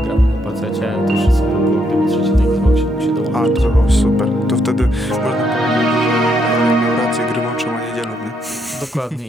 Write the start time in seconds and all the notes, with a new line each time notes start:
Already playing: A3 C#4 E4 B4
0.04 cabasa
0.17 G3 D#4 F4 A#4, kick, cabasa
0.35 cabasa
0.49 cabasa
0.65 cabasa
0.80 cabasa
1.10 cabasa, claves
1.26 kick, cabasa
1.41 cabasa
1.72 cabasa
1.89 cabasa
2.03 cabasa
2.19 cabasa
2.34 kick, cabasa
2.50 cabasa
2.65 G#3 C4, kick, cabasa
2.81 cabasa
2.96 cabasa
3.12 cabasa
3.27 cabasa
3.43 cabasa
3.57 kick, cabasa, claves
3.74 kick, cabasa
3.88 kick, cabasa
4.05 cabasa
4.20 cabasa
4.36 cabasa
4.50 cabasa
4.66 cabasa
4.80 kick, cabasa, claves
4.97 cabasa
5.11 A#3 D#4 F#4 D#5